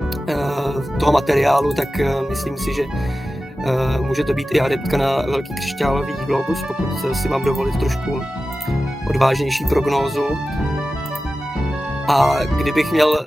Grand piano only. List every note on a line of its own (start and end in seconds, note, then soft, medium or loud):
0.00 0.15 D2 medium
0.00 0.15 D3 medium
0.00 0.15 F#3 medium
0.00 0.15 B3 medium
0.00 0.15 F#4 medium
0.33 0.47 D2 soft
0.33 0.47 D3 soft
0.33 0.47 F#3 soft
0.33 0.47 B3 soft
0.33 0.47 F#4 soft
0.66 0.79 D2 soft
0.66 0.80 D3 soft
0.66 0.79 F#3 soft
0.66 0.80 B3 soft
0.66 0.79 F#4 soft
0.86 0.90 A#1 soft
0.90 0.94 B1 soft
0.90 0.97 C2 medium
0.96 1.11 C#2 medium
0.96 1.10 C#3 medium
0.96 1.10 F#3 soft
0.96 1.10 G#3 medium
0.96 1.11 C#4 soft
0.96 1.11 G#4 medium
1.28 1.43 G#1 soft
1.28 1.43 G#2 soft
1.28 1.43 F#3 soft
1.28 1.43 G#3 soft
1.28 1.43 C#4 soft
1.28 1.43 G#4 soft
1.61 1.76 C#2 soft
1.61 1.76 C#3 soft
1.61 1.76 F3 soft
1.61 1.76 G#3 soft
1.61 1.76 C#4 soft
1.61 1.76 G#4 soft
1.94 2.09 F#2 medium
1.94 2.09 F#3 medium
1.94 2.09 A3 medium
1.94 2.09 C#4 soft
1.94 2.09 G#4 medium
2.28 2.42 C#2 soft
2.28 2.42 C#3 soft
2.28 2.42 F#3 soft
2.28 2.42 A3 soft
2.28 2.42 C#4 soft
2.28 2.42 G#4 soft
2.59 2.73 F#2 soft
2.59 2.73 F#3 soft
2.59 2.73 A3 soft
2.59 2.73 C#4 soft
2.59 2.74 G#4 soft
2.79 2.84 G#1 soft
2.79 2.88 A1 soft
2.88 2.92 A#1 medium
2.92 3.06 B1 medium
2.92 3.06 B2 medium
2.92 3.06 F#3 medium
2.92 3.06 B3 medium
2.92 3.06 D4 medium
2.92 3.06 A4 medium
3.23 3.37 F#1 soft
3.23 3.38 F#2 soft
3.23 3.38 F#3 soft
3.23 3.37 B3 soft
3.23 3.38 D4 soft
3.23 3.38 A4 soft
3.57 3.70 B1 soft
3.57 3.71 B2 soft
3.57 3.71 F#3 soft
3.57 3.71 B3 soft
3.57 3.71 D4 soft
3.57 3.71 A4 soft
3.77 3.81 A#1 soft
3.77 3.85 B1 soft
3.86 3.89 C2 medium
3.86 4.02 C#2 medium
3.86 4.02 C#3 medium
3.86 4.02 F3 medium
3.86 4.02 B3 medium
3.86 4.02 C#4 medium
3.86 4.02 G#4 medium
4.20 4.35 G#1 soft
4.20 4.35 G#2 soft
4.20 4.34 F3 soft
4.20 4.34 B3 soft
4.20 4.34 C#4 soft
4.20 4.34 G#4 soft
4.52 4.66 C#2 medium
4.52 4.66 C#3 medium
4.52 4.66 F3 soft
4.52 4.66 B3 soft
4.52 4.66 C#4 soft
4.52 4.66 G#4 soft
4.73 4.77 D#2 soft
4.73 4.81 E2 soft
4.80 4.85 F2 medium
4.80 4.98 F#3 medium
4.84 4.98 F#2 medium
4.84 4.98 A3 medium
4.84 4.98 C#4 medium
4.84 4.98 A4 medium
5.17 5.31 C#2 soft
5.17 5.31 C#3 soft
5.17 5.31 F#3 soft
5.17 5.31 A3 soft
5.17 5.31 C#4 soft
5.17 5.32 A4 soft
5.50 5.64 F#2 soft
5.50 5.64 F#3 soft
5.50 5.64 A3 soft
5.50 5.64 C#4 soft
5.50 5.64 A4 soft
5.82 5.97 F#2 medium
5.82 5.97 F#3 medium
5.82 5.97 A3 medium
5.82 5.97 C#4 medium
5.82 5.97 A4 medium
6.14 6.28 C#2 medium
6.14 6.28 C#3 soft
6.48 6.61 F#2 medium
6.48 6.61 F#3 medium
6.79 6.92 F#2 medium
6.79 6.92 E3 medium
6.79 6.92 F#3 medium
6.79 6.92 A3 medium
6.79 6.93 D4 medium
6.79 6.93 F#4 medium
7.12 7.25 F#2 soft
7.12 7.25 F#3 medium
7.43 7.56 F#2 medium
7.43 7.56 F#3 medium
7.63 7.67 G#1 medium
7.63 7.70 A1 medium
7.70 7.74 A#1 medium
7.70 7.87 B1 medium
7.70 7.87 B2 medium
7.70 7.87 C#3 medium
7.70 7.87 F#3 medium
7.70 7.87 B3 medium
7.75 7.88 F#4 medium
8.05 8.18 F#1 soft
8.05 8.18 F#2 medium
8.35 8.49 B1 medium
8.35 8.49 B2 medium
8.67 8.81 C#2 medium
8.67 8.81 C#3 medium
8.67 8.81 F3 medium
8.67 8.81 G#3 medium
8.67 8.81 F4 medium
9.01 9.14 G#1 medium
9.01 9.14 G#2 soft
9.32 9.46 C#2 soft
9.32 9.46 C#3 soft
9.63 9.77 D2 medium
9.63 9.78 D3 medium
9.63 9.77 F#3 medium
9.63 9.78 A3 medium
9.63 9.78 F#4 medium
9.97 10.11 A1 soft
9.97 10.11 A2 soft
10.29 10.42 D2 medium
10.29 10.42 D3 medium
10.49 10.53 B1 soft
10.49 10.56 C2 medium
10.57 10.61 C#2 medium
10.57 10.73 D2 medium
10.57 10.74 D3 medium
10.57 10.74 A3 medium
10.57 10.74 B3 medium
10.57 10.74 G4 medium
10.92 11.06 D2 soft
10.92 11.06 D3 soft
11.24 11.37 D2 medium
11.24 11.38 D3 medium
11.55 11.69 C#2 medium
11.55 11.69 C#3 medium
11.55 11.69 F#3 medium
11.55 11.69 A3 medium
11.55 11.69 F#4 medium
11.89 12.01 C#2 soft
11.89 12.01 C#3 soft
12.19 12.32 C#2 medium
12.19 12.32 C#3 medium
12.39 12.43 B1 soft
12.45 12.48 C2 medium
12.45 12.51 C#2 medium
12.51 12.64 D2 medium
12.51 12.64 D3 medium
12.51 12.64 F#3 medium
12.51 12.64 A3 medium
12.51 12.64 F#4 medium
12.81 12.95 A1 soft
12.81 12.95 A2 soft
13.13 13.17 D2 medium
13.13 13.17 D3 medium